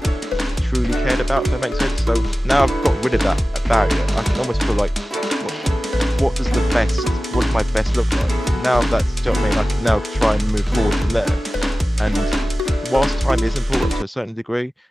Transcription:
<<
  \new Staff \with { instrumentName = "Hollow-body jazz guitar" } { \time 4/4 \key d \lydian \tempo 4 = 171 <d' e' fis' a' cis''>2~ <d' e' fis' a' cis''>8 <d' e' fis' a' e''>4. | <d' e' fis' a' d''>2.~ <d' e' fis' a' d''>8 <d' e' fis' a' b'>8 | <e' fis' g' a' b'>2~ <e' fis' g' a' b'>8 <e' fis' g' a' e''>4. | <e' fis' g' a' d''>2~ <e' fis' g' a' d''>8 <e' fis' g' a' d''>4. |
<b cis' e' gis' a'>2~ <b cis' e' gis' a'>8 <b cis' e' gis' a'>4. | <b cis' e' gis' a'>2.~ <b cis' e' gis' a'>8 <b cis' e' gis' a'>8 | <b e' fis' gis' a'>2~ <b e' fis' gis' a'>8 <b e' fis' gis' a'>4. | <b e' fis' gis' a'>2~ <b e' fis' gis' a'>8 <b e' fis' gis' a'>4. |
<d' e' fis' a' cis''>2~ <d' e' fis' a' cis''>8 <d' e' fis' a' e''>4. | <d' e' fis' a' d''>2.~ <d' e' fis' a' d''>8 <d' e' fis' a' b'>8 | }
  \new Staff \with { instrumentName = "Synth pluck" } { \time 4/4 \key d \lydian r8. b'8 r2 r8 fis'16 | r8. a'8 r8 e'16 e'16 r4 e'8. | r1 | r1 |
r8. b'8 r2 r8 fis'16 | e'8. e'4 r2 r16 | r1 | r1 |
r8. b'8 r2 r8 fis'16 | r8. a'8 r8 e'16 e'16 r4 e'8. | }
  \new Staff \with { instrumentName = "Sub bass" } { \clef bass \time 4/4 \key d \lydian d,,16 r8 d,,8. a,,8. d,,8. d,,8. r16 | d,,16 r8 d,,8. a,,8. d,,8. d,,8. r16 | g,,16 r8 g,,8. d,,8. g,,8. g,,8. r16 | g,,16 r8 g,,8. d,,8 r2 |
a,,16 r8 a,,8. e,,8. a,,8. a,,8. r16 | a,,16 r8 a,,8. e,,8. a,,8. a,,8. r16 | fis,,16 r8 fis,,8. e,,8. fis,,8. fis,,8. r16 | fis,,16 r8 fis,,8. e,,8. fis,,8. fis,,8. r16 |
d,,16 r8 d,,8. a,,8. d,,8. d,,8. r16 | d,,16 r8 d,,8. a,,8. d,,8. d,,8. r16 | }
  \new DrumStaff \with { instrumentName = "Drums" } \drummode { \time 4/4 <hh bd cymr>8 <hh cymr sn>16 sn16 <hh cymr sn>16 hh16 <hh bd cymr>8 <hh cymr>16 sn16 <hh cymr>8 <hh cymr sn>16 sn16 <hh cymr>8 | <hh bd cymr>8 <hh cymr>8 <hh cymr sn>16 hh16 <hh cymr>16 cymr16 <hh cymr>16 sn16 <hh cymr>8 <hh cymr sn>16 bd16 <hh cymr>8 | <hh bd cymr>8 <hh cymr sn>16 sn16 <hh cymr sn>16 hh16 <hh bd cymr>8 <hh cymr>16 sn16 <hh cymr>8 <hh cymr sn>16 sn16 <hh cymr sn>16 <cymr sn>16 | <hh bd cymr sn>16 <cymr sn>16 <hh cymr sn>8 <hh cymr sn>16 hh16 <hh cymr>16 cymr16 <hh cymr sn>8 <hh cymr>16 <hh cymr sn>16 <hh cymr sn>16 <hh sn>16 <hh cymr sn>8 |
<hh bd cymr>8 <hh cymr sn>16 sn16 <hh cymr sn>16 hh16 <hh bd cymr>8 <hh cymr>16 sn16 <hh cymr>8 <hh cymr sn>16 sn16 <hh cymr>8 | <hh bd cymr>8 <hh cymr>8 <hh cymr sn>16 hh16 <hh cymr>16 cymr16 <hh cymr>16 sn16 <hh cymr>8 <hh cymr sn>16 bd16 <hh cymr>8 | <hh bd cymr>8 <hh cymr sn>16 sn16 <hh cymr sn>16 hh16 <hh bd cymr>8 <hh cymr>16 sn16 <hh cymr>8 <hh cymr sn>16 sn16 <hh cymr>8 | <hh bd cymr>8 <hh cymr>8 <hh cymr sn>16 hh16 <hh cymr>16 cymr16 <hh cymr>16 sn16 <hh cymr>8 <hh cymr sn>16 bd16 <hh cymr>8 |
<hh bd cymr>8 <hh cymr sn>16 sn16 <hh cymr sn>16 hh16 <hh bd cymr>8 <hh cymr>16 sn16 <hh cymr>8 <hh cymr sn>16 sn16 <hh cymr>8 | <hh bd cymr>8 <hh cymr>8 <hh cymr sn>16 hh16 <hh cymr>16 cymr16 <hh cymr>16 sn16 <hh cymr>8 <hh cymr sn>16 bd16 <hh cymr>8 | }
>>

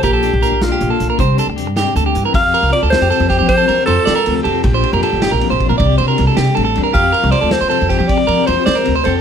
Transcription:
<<
  \new Staff \with { instrumentName = "Alto saxophone" } { \time 12/8 \key f \major \tempo 4. = 104 g'4. f'4. r2. | f''4 d''8 c''4 c''8 c''4 a'4. g'8 | g'2. r2. | f''4 d''8 c''4 c''8 d''4 c''4. c''8 | }
  \new Staff \with { instrumentName = "Clean electric guitar" } { \time 12/8 \key f \major bes'16 a'8 r16 bes'8 r16 g'8 a'8 bes'16 c''8 a'16 r8. g'8 a'16 g'8 bes'16 | r8 bes'8 r16 a'8 g'16 a'8 g'16 g'8 a'16 bes'8 c''8 d''16 bes'8 r16 a'8 | r16 c''8 bes'16 a'8 g'16 bes'8 c''8 bes'16 d''8 c''16 bes'8 a'16 g'8 a'16 a'8 bes'16 | g'8 bes'8 c''16 a'8 c''16 a'8 g'16 g'8 r16 bes'8 c''8 d''16 bes'8 c''16 a'8 | }
  \new Staff \with { instrumentName = "Clean electric guitar" } { \time 12/8 \key f \major << { r8 d'8 d'8 d'8 bes8 d'8 <g c' d' g'>8 d'8 g'2 | g'8 r16 g'8. c'4 g'8 g'8 g'4 c'4 c'8 | c'16 r16 d'4 bes4 d'8 g'8 d'4 c'4 d'8 | f'16 g'16 f'16 g'8. c'4 g'8 g'8 g'4 c'4 g'8 | } \\ { bes,2. c4. c8 d8 e8 | f,4 f4 c4 f,4 f4 c4 | bes,4 f4 f,4 c4 g4 g,4 | f,4 f4 c4 f,4 f4 c4 | } >> }
  \new Staff \with { instrumentName = "Upright bass" } { \clef bass \time 12/8 \key f \major bes,,8. bes,,16 r16 bes,,8 r16 bes,,16 r16 bes,,16 r16 c,8 r16 d,8 g,8 r16 d,8 g,16 r16 | f,8 r16 c,16 r16 d,8 f,16 r16 f,8 f8. f16 r16 f,16 r16 f16 r16 d,8 f,8 | bes,,8 r16 f,16 r16 g,,8 bes,,16 r16 bes,,8 bes,16 c,8 c16 r16 c,16 r16 c16 r16 a,,8 e,8 | f,8 r16 c,16 r16 d,8 f,16 r16 f,8 f8. f16 r16 f,16 r16 f16 r16 d,8 f,8 | }
  \new DrumStaff \with { instrumentName = "Drums" } \drummode { \time 12/8 <hh bd>8 hh8 hh8 <hh sn>8 hh8 hh8 <hh bd>8 hh8 hh8 <hh sn>8 hh8 hh8 | <bd cymr>8 cymr8 cymr8 <cymr sn>8 cymr8 <bd cymr sn>8 <bd cymr>8 cymr8 cymr8 <cymr sn>8 cymr8 cymr8 | <bd cymr>8 cymr8 cymr8 <cymr sn>8 cymr8 <bd cymr>8 <bd cymr>8 cymr8 cymr8 <cymr sn>8 cymr8 cymr8 | <bd cymr>8 cymr8 cymr8 <cymr sn>8 cymr8 <bd cymr sn>8 <bd cymr>8 cymr8 cymr8 <cymr sn>8 cymr8 cymr8 | }
>>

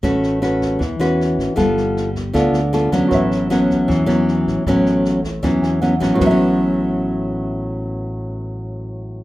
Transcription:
<<
  \new Staff \with { instrumentName = "Grand piano" } { \time 4/4 \key a \major \tempo 4 = 156 << { r1 | r1 | r1 | r2 r8 gis''8 fis''4 |
r1 | r1 | } \\ { r1 | r1 | <fis' b' cis'' e''>1~ | <fis' b' cis'' e''>1 |
<fis' b' cis'' e''>1~ | <fis' b' cis'' e''>1 | } >> }
  \new Staff \with { instrumentName = "Nylon-string guitar" } { \time 4/4 \key a \major << { <cis' fis' b'>4 <cis' fis' b'>4 r8 <cis' fis' b'>4. | <b f' a'>4. r8 <b f' a'>8 r8 <b f' a'>8 <fis b cis'>8~ | <fis b cis'>4 <fis b cis'>4. <fis b cis'>4. | <fis b cis'>4. r8 <fis b cis'>4 <fis b cis'>8 <fis b cis'>8~ |
<fis b cis'>4 r2. | r1 | } \\ { a2 e2 | g2 d2 | a,2 e2 | a,2 e2 |
<a, fis b cis'>1~ | <a, fis b cis'>1 | } >> }
  \new Staff \with { instrumentName = "Fingered electric bass" } { \clef bass \time 4/4 \key a \major a,,2 e,8 e,4 a,,16 r16 | g,,2 d,8 d,4 e,16 r16 | a,,2 e,8 e,4 a,,16 r16 | a,,2 e,8 e,4 a,,16 r16 |
a,,1~ | a,,1 | }
  \new DrumStaff \with { instrumentName = "Drums" } \drummode { \time 4/4 <bd sn>8 sn8 <ss sn>8 <bd sn>8 <bd sn>8 <ss sn>8 sn8 <bd sn>8 | <bd ss sn>8 sn8 sn8 <bd sn>8 <bd ss sn>8 sn8 sn8 <bd ss sn>8 | <bd sn>8 sn8 <ss sn>8 <bd sn>8 <bd sn>8 <ss sn>8 sn8 <bd sn>8 | <bd ss sn>8 sn8 sn8 <bd sn>8 <bd ss sn>8 sn8 sn8 <bd ss sn>8 |
<hho bd tomfh>4 r4 r4 r4 | r4 r4 r4 r4 | }
>>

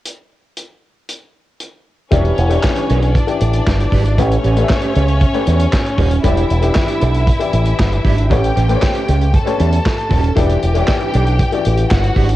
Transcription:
<<
  \new Staff \with { instrumentName = "String section" } { \time 4/4 \key e \dorian \tempo 4 = 116 r1 | <cis' cis''>2 <d' d''>2 | <cis' cis''>1 | <e' e''>1 |
<g' g''>2 <a' a''>2 | <g' g''>2. <fis' fis''>4 | }
  \new Staff \with { instrumentName = "Clean electric guitar" } { \time 4/4 \key e \dorian r1 | <d' g' b'>8 r16 <d' g' b'>16 r16 <d' g' b'>16 <d' g' b'>8 r4. <d' g' b'>8 | <cis' g' b'>8 <cis' g' b'>16 <cis' g' b'>16 r16 <cis' g' b'>16 <cis' g' b'>16 r8 <cis' g' b'>16 <cis' g' b'>16 r8. <cis' g' b'>8 | <d' g' b'>8 r16 <d' g' b'>16 r16 <d' g' b'>16 <d' g' b'>8 r4. <d' g' b'>8 |
<cis' g' b'>8 <cis' g' b'>16 <cis' g' b'>16 r16 <cis' g' b'>16 <cis' g' b'>16 r8 <cis' g' b'>16 <cis' g' b'>16 r8. <cis' g' b'>8 | <d' g' b'>8 r16 <d' g' b'>16 r16 <d' g' b'>16 <d' g' b'>8 r4. <d' g' b'>8 | }
  \new Staff \with { instrumentName = "Grand piano" } { \time 4/4 \key e \dorian r1 | <e d' e' g'>8 r16 <e d' e' g'>4~ <e d' e' g'>16 r16 <e e' g' d''>4. r16 | <a g' b' cis''>8 r16 <a g' b' d'' e''>4~ <a g' b' d'' e''>16 r16 <a g' b' cis''>4. r16 | <e e' g' d''>8 r16 <e e' g' d''>4~ <e e' g' d''>16 r16 <e e' g' d''>4. r16 |
<a g' b' cis''>8 r16 <a g' b' c'' cis''>4~ <a g' b' c'' cis''>16 r16 <a g' b' cis''>4. r16 | <e e' g' d''>8 r16 <e e' g' cis'' d''>4~ <e e' g' cis'' d''>16 r16 <e e' fis' g' d''>4. r16 | }
  \new Staff \with { instrumentName = "Fingered electric bass" } { \clef bass \time 4/4 \key e \dorian r1 | e,,8 e,,8 r8 b,,8. r16 a,,8 g,,8 gis,,8 | a,,8 a,,8 r8 cis,8. r16 e,8 r8 dis,,8 | e,,8 e,,8 r8 b,,8. r16 a,,8 g,,8 gis,,8 |
a,,8 a,,8 r8 cis,8. r16 e,8 r8 dis,,8 | e,,8 e,,8 r8 b,,8. r16 a,,8 g,,8 gis,,8 | }
  \new DrumStaff \with { instrumentName = "Drums" } \drummode { \time 4/4 hh4 hh4 hh4 hh4 | <hh bd>16 hh16 hh16 hh16 <hc bd sn>16 hh16 hh16 hh16 <hh bd>16 hh16 hh16 hh16 <hc bd sn>16 hh16 <hho bd sn>16 hh16 | <hh bd>16 hh16 hh16 hh16 <hc bd sn>16 hh16 hh16 hh16 <hh bd>16 hh16 hh16 hh16 <hc bd sn>16 hh16 <hho bd>16 hh16 | <hh bd>16 hh16 hh16 hh16 <hc bd sn>16 hh16 hh16 hh16 <hh bd>16 hh16 hh16 hh16 <hc bd sn>16 hh16 <hho bd sn>16 hh16 |
<hh bd>16 hh16 hh16 hh16 <hc bd sn>16 hh16 hh16 hh16 <hh bd>16 hh16 hh16 hh16 <hc bd sn>16 hh16 <hho bd sn>16 hh16 | <hh bd>16 hh16 hh16 hh16 <hc bd sn>16 hh16 hh16 hh16 <hh bd>16 hh16 hh16 hh16 <hc bd sn>16 hh16 <hho bd>16 hh16 | }
>>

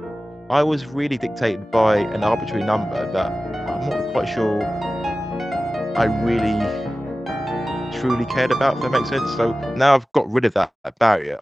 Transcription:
<<
  \new Staff \with { instrumentName = "Grand piano" } { \time 3/4 \key bes \major \tempo 4 = 131 << { bes'2 f''8 d''8 | \key bes \minor f''8 bes''8 aes''8. ges''16 f''8 ees''8 | f''8. ges''16 f''8 ees''8 f''8 des''8 | f''8 bes''8 aes''8. ges''16 f''8 ees''8 |
f''8. ges''16 f''8 ees''8 r4 | \key bes \major g''8 a''8 bes''4 d'''8 c'''8 | d'''8. c'''16 d'''8 ees'''8 f''8 d''8 | } \\ { f'2~ f'8 r8 | r2. | r2. | r2. |
r2. | r2. | r2. | } >> }
  \new Staff \with { instrumentName = "Grand piano" } { \clef bass \time 3/4 \key bes \major bes,,4 <f bes d'>4 <f bes d'>4 | \key bes \minor <bes,,, bes,,>8 <f bes des'>8 <bes,,, bes,,>8 <f bes des'>8 <bes,,, bes,,>8 <f bes des'>8 | <bes,,, bes,,>8 <f a ees'>8 <bes,,, bes,,>8 <f a ees'>8 <bes,,, bes,,>8 <f a ees'>8 | <bes,,, bes,,>8 <f bes des'>8 <bes,,, bes,,>8 <f bes des'>8 <bes,,, bes,,>8 <f bes des'>8 |
<des,, des,>8 <f bes des'>8 <des,, des,>8 <f bes des'>8 <des,, des,>8 <f bes des'>8 | \key bes \major <bes,,, bes,,>8 <f bes d'>8 <bes,,, bes,,>8 <f bes d'>8 <bes,,, bes,,>8 <f bes d'>8 | <d,, d,>8 <f bes d'>8 <d,, d,>8 <f bes d'>8 <d,, d,>8 <f bes d'>8 | }
>>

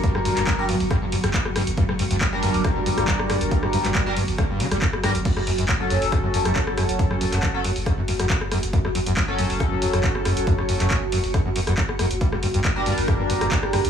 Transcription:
<<
  \new Staff \with { instrumentName = "Synth drone" } { \time 4/4 \key g \lydian \tempo 4 = 138 <fis fis'>1~ | <fis fis'>1~ | <fis fis'>1 | fis'1~ |
fis'1~ | fis'1~ | fis'1~ | fis'1 | }
  \new Staff \with { instrumentName = "Analog polysynth" } { \time 4/4 \key g \lydian <g d' bes'>4~ <g d' bes'>16 <g d' bes'>16 r2 r8 | r4 r16 <g d' bes'>2~ <g d' bes'>8.~ | <g d' bes'>4~ <g d' bes'>16 <g d' bes'>16 r2 <g d' bes'>16 r16 | r4 r16 <fis cis' a'>2~ <fis cis' a'>8.~ |
<fis cis' a'>4~ <fis cis' a'>16 <fis cis' a'>16 r2 r8 | r4 r16 <fis cis' a'>2~ <fis cis' a'>8.~ | <fis cis' a'>4~ <fis cis' a'>16 r2 r8. | r4 r16 <g d' bes'>2~ <g d' bes'>8. | }
  \new Staff \with { instrumentName = "Acid bass" } { \clef bass \time 4/4 \key g \lydian g,16 g,16 g,16 g,16 g16 r16 g,16 r16 g,16 g,16 g,16 g,16 g16 r16 g,16 r16 | g,16 g,16 g,16 g,16 g16 r16 g,16 r16 g,16 g,16 g,16 g,16 g16 r16 g,16 r16 | g,16 g,16 g,16 g,16 g16 r16 g,16 r16 g,16 g,16 d16 g16 g,16 r16 g,16 r16 | fis,16 fis,16 fis,16 fis,16 fis16 r16 fis,16 r16 fis,16 fis,16 fis,16 fis,16 fis16 r16 fis,16 r16 |
fis,16 fis,16 fis,16 fis,16 fis16 r16 fis,16 r16 fis,16 fis,16 fis,16 fis,16 fis16 r16 fis,16 r16 | fis,16 fis,16 fis,16 fis,16 fis16 r16 fis,16 r16 fis,16 fis,16 fis,16 fis,16 fis16 r16 fis,16 r16 | fis,16 fis,16 fis,16 fis,16 fis16 r16 fis,16 r16 fis,16 fis,16 fis,16 fis,16 fis16 r16 fis,16 r16 | g,16 g,16 g,16 g,16 g16 r16 g,16 r16 g,16 g,16 g,16 g,16 g16 r16 g,16 r16 | }
  \new Staff \with { instrumentName = "Sub bass" } { \clef bass \time 4/4 \key g \lydian r8 g,,16 g,,16 r8 g,,16 g,,16 r8 g,,16 g,,16 r8 g,,16 g,,16 | r8 g,,16 g,,16 r8 g,,16 g,,16 r8 g,,16 g,,16 r8 g,,16 g,,16 | r8 g,,16 g,,16 r8 g,,16 g,,16 r8 g,,16 g,,16 r8 g,,16 g,,16 | r8 fis,,16 fis,,16 r8 fis,,16 fis,,16 r8 fis,,16 fis,,16 r8 fis,,16 fis,,16 |
r8 fis,,16 fis,,16 r8 fis,,16 fis,,16 r8 fis,,16 fis,,16 r8 fis,,16 fis,,16 | r8 fis,,16 fis,,16 r8 fis,,16 fis,,16 r8 fis,,16 fis,,16 r8 fis,,16 fis,,16 | r8 fis,,16 fis,,16 r8 fis,,16 fis,,16 r8 fis,,16 fis,,16 r8 fis,,16 fis,,16 | r8 g,,16 g,,16 r8 g,,16 g,,16 r8 g,,16 g,,16 r8 g,,16 g,,16 | }
  \new DrumStaff \with { instrumentName = "Drums" } \drummode { \time 4/4 <hh bd>16 ss16 hho16 <hc hh>16 <hc hh bd>8 hho16 hho16 <hh bd ss>8 hho16 <hh ss>16 <hc hh bd>16 ss16 <hho ss>16 hh16 | <hh bd>16 ss16 hho16 hh16 <hc hh bd>8 hho16 hho16 <hh bd ss>8 hho16 <hh ss>16 <hc hh bd>16 ss16 <hho ss>16 hh16 | <hh bd>16 ss16 hho16 <hc hh>16 <hc hh bd>8 hho16 hho16 <hh bd ss>8 hho16 <hh ss>16 <hc hh bd>16 ss16 <hho ss>16 hh16 | <cymc hh bd>16 ss16 hho16 hh16 <hc hh bd>8 hho16 hho16 <hh bd ss>8 hho16 <hh ss>16 <hc hh bd>16 ss16 <hho ss>16 hh16 |
<hh bd>16 ss16 hho16 <hc hh>16 <hc hh bd>8 hho16 hho16 <hh bd ss>8 hho16 <hh ss>16 <hc hh bd>16 ss16 <hho ss>16 hh16 | <hh bd>16 ss16 hho16 hh16 <hc hh bd>8 hho16 hho16 <hh bd ss>8 hho16 <hh ss>16 <hc hh bd>16 ss16 <hho ss>16 hh16 | <hh bd>16 ss16 hho16 <hc hh>16 <hc hh bd>8 hho16 hho16 <hh bd ss>8 hho16 <hh ss>16 <hc hh bd>16 ss16 <hho ss>16 hh16 | <hh bd>16 ss16 hho16 hh16 <hc hh bd>8 hho16 hho16 <hh bd ss>8 hho16 <hh ss>16 <hc hh bd>16 ss16 <hho ss>16 hh16 | }
>>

